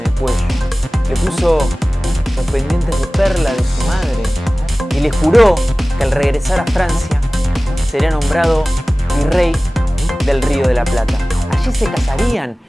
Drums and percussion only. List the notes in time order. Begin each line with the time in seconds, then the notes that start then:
0.05 kick, closed hi-hat
0.17 closed hi-hat
0.27 open hi-hat
0.39 closed hi-hat
0.50 kick, cross-stick, snare, closed hi-hat
0.61 closed hi-hat
0.72 cross-stick, open hi-hat
0.83 closed hi-hat
0.94 kick, closed hi-hat
1.05 closed hi-hat
1.16 open hi-hat
1.27 cross-stick, closed hi-hat
1.38 kick, snare, closed hi-hat
1.49 closed hi-hat
1.60 open hi-hat
1.71 closed hi-hat
1.82 kick, closed hi-hat
1.93 closed hi-hat
2.04 open hi-hat
2.15 closed hi-hat
2.26 kick, cross-stick, snare, closed hi-hat
2.37 open hi-hat
2.48 kick, open hi-hat
2.59 closed hi-hat
2.70 kick, closed hi-hat
2.81 closed hi-hat
2.92 open hi-hat
3.03 cross-stick, closed hi-hat
3.14 kick, snare, closed hi-hat
3.25 snare, closed hi-hat
3.36 open hi-hat
3.47 snare, closed hi-hat
3.58 kick, closed hi-hat, crash
3.69 closed hi-hat
3.80 open hi-hat
3.92 closed hi-hat
4.02 kick, cross-stick, snare, closed hi-hat
4.14 closed hi-hat
4.25 cross-stick, open hi-hat
4.36 closed hi-hat
4.47 kick, closed hi-hat
4.58 closed hi-hat
4.69 open hi-hat
4.80 cross-stick, closed hi-hat
4.91 kick, snare, closed hi-hat
5.02 closed hi-hat
5.13 open hi-hat
5.24 closed hi-hat
5.35 kick, closed hi-hat
5.46 closed hi-hat
5.57 open hi-hat
5.68 closed hi-hat
5.79 kick, cross-stick, snare, closed hi-hat
5.90 closed hi-hat
6.01 kick, open hi-hat
6.12 closed hi-hat
6.23 kick, closed hi-hat
6.34 closed hi-hat
6.45 open hi-hat
6.56 cross-stick, closed hi-hat
6.67 kick, snare, closed hi-hat
6.78 closed hi-hat
6.89 open hi-hat
7.00 closed hi-hat
7.11 kick, closed hi-hat
7.22 closed hi-hat
7.33 open hi-hat
7.44 closed hi-hat
7.55 kick, cross-stick, snare, closed hi-hat
7.66 closed hi-hat
7.77 open hi-hat
7.89 closed hi-hat
8.00 kick, closed hi-hat
8.11 closed hi-hat
8.22 open hi-hat
8.33 cross-stick, closed hi-hat
8.44 kick, snare, closed hi-hat
8.55 closed hi-hat
8.66 open hi-hat
8.77 closed hi-hat
8.88 kick, closed hi-hat
8.99 closed hi-hat
9.10 open hi-hat
9.21 closed hi-hat
9.32 kick, cross-stick, snare, closed hi-hat
9.43 closed hi-hat
9.54 kick, cross-stick, open hi-hat
9.65 closed hi-hat
9.76 kick, closed hi-hat
9.87 closed hi-hat
9.98 open hi-hat
10.09 cross-stick, closed hi-hat
10.20 kick, snare, closed hi-hat
10.31 closed hi-hat
10.42 open hi-hat
10.53 closed hi-hat
10.64 kick, closed hi-hat
10.75 closed hi-hat
10.86 open hi-hat
10.97 closed hi-hat
11.08 kick, cross-stick, snare, closed hi-hat
11.19 closed hi-hat
11.30 cross-stick, open hi-hat
11.42 closed hi-hat
11.53 kick, closed hi-hat
11.64 closed hi-hat
11.75 open hi-hat
11.86 cross-stick, closed hi-hat
11.97 kick, snare, closed hi-hat
12.08 closed hi-hat
12.19 open hi-hat
12.30 closed hi-hat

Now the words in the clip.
el cuello, le puso los pendientes de perla de su madre y le juró que al regresar a Francia sería nombrado virrey del Río de la Plata. Allí se casarían,